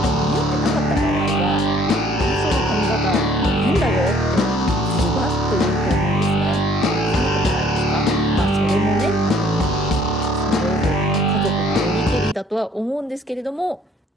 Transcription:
<<
  \new Staff \with { instrumentName = "Transistor combo organ" } { \time 4/4 \key d \major \tempo 4 = 97 << { <a fis'>4. <g g'>4. <a fis'>4~ | <a fis'>2 <bes bes'>4 <a fis'>4~ | <a fis'>4. <g g'>4. <a fis'>4~ | <a fis'>4. <g g'>4. <a fis'>4~ |
<a fis'>4. <g g'>4. <a fis'>4 | } \\ { d'1~ | d'2 ees'4 d'4~ | d'1~ | d'1~ |
d'1 | } >> }
  \new Staff \with { instrumentName = "Distorted electric guitar" } { \clef bass \time 4/4 \key d \major <d, a, d>4. <g, d g>4. <a, e a>8 <g, d g>8 | <d, a, d>4. <g, d g>8 <ees, bes, ees>4 <c g c'>8 <a, e a>8 | <d, a, d>4. <g, d g>4. <a, e a>8 <g, d g>8 | <d, a, d>4. <g, d g>4. <a, e a>8 <g, d g>8 |
<d, a, d>4. <g, d g>4. <a, e a>8 <g, d g>8 | }
  \new Staff \with { instrumentName = "Picked electric bass" } { \clef bass \time 4/4 \key d \major d,,4. g,,4. a,,8 g,,8 | d,,4. g,,8 ees,,4 c,8 a,,8 | d,,4. g,,4. a,,8 g,,8 | d,,4. g,,4. a,,8 g,,8 |
d,,4. g,,4. a,,8 g,,8 | }
  \new DrumStaff \with { instrumentName = "Drums" } \drummode { \time 4/4 <hh bd>8 hh8 <hh sn>8 <hh bd>8 hh8 hh8 <hh sn>8 <hh bd>8 | <hh bd>8 hh8 <hh sn>8 <hh bd>8 <hh bd>8 hh8 <hh sn>8 <hh bd>8 | <hh bd>8 hh8 <hh sn>8 <hh bd>8 hh8 hh8 <hh sn>8 <hh bd>8 | <hh bd>8 hh8 <hh sn>8 <hh bd>8 hh8 hh8 <hh sn>8 <hh bd>8 |
<hh bd>8 hh8 <hh sn>8 <hh bd>8 hh8 hh8 <hh sn>8 <hh bd>8 | }
>>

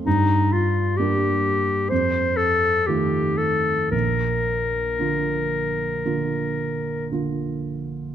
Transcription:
<<
  \new Staff \with { instrumentName = "Clarinet" } { \time 4/4 \key bes \major \tempo 4 = 57 ees'8 f'8 g'4 c''8 a'8 g'8 a'8 | bes'2. r4 | }
  \new Staff \with { instrumentName = "Grand piano" } { \time 4/4 \key bes \major g,4 <g bes d'>4 f,4 <ees a f'>4 | bes,,4 <d bes f'>4 <d bes f'>4 <d bes f'>4 | }
>>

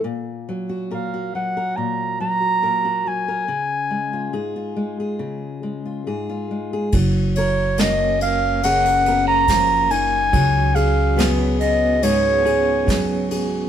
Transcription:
<<
  \new Staff \with { instrumentName = "Clarinet" } { \time 4/4 \key fis \major \tempo 4 = 70 r4 eis''8 fis''8 ais''8 ais''4 gis''8~ | gis''4. r2 r8 | r8 cis''8 dis''8 eis''8 fis''8. ais''8. gis''8~ | gis''8 eis''8. r16 dis''8 cis''4. r8 | }
  \new Staff \with { instrumentName = "Steel-string acoustic guitar" } { \time 4/4 \key fis \major << { r8. fis'16 ais'16 fis'8 ais'4 fis'16 ais'16 fis'8 ais'16 | r8. eis'16 gis'16 eis'8 gis'4 eis'16 gis'16 eis'8 gis'16 | r8 ais'4. gis'16 ais'16 ais'4. | r8 gis'8 b4 fis'8 gis'8 fis'8 gis'8 | } \\ { ais,8 fis8 ais,8 fis8 ais,8 fis8 ais,8 fis8 | cis8 gis8 gis,8 gis8 cis8 gis8 gis,8 gis8 | fis4 cis'4 cis4 eis8 dis8 | cis4 fis4 gis,4 fis4 | } >> }
  \new Staff \with { instrumentName = "Clean electric guitar" } { \time 4/4 \key fis \major r1 | r1 | r4 <ais cis'>8 ais8 <ais cis'>8 b16 cis'4~ cis'16 | fis4 <b cis' gis'>8 b8 <b cis' gis'>8 cis'4. | }
  \new Staff \with { instrumentName = "Upright bass" } { \clef bass \time 4/4 \key fis \major r1 | r1 | fis,,1 | cis,1 | }
  \new DrumStaff \with { instrumentName = "Drums" } \drummode { \time 4/4 r4 r4 r4 r4 | r4 r4 r4 r4 | <bd cymr>8 cymr8 <cymr sn>8 cymr8 cymr8 cymr8 <bd cymr sn>8 cymr8 | <bd cymr>8 cymr8 <cymr sn>8 cymr8 cymr8 cymr8 <bd cymr sn>8 cymr8 | }
>>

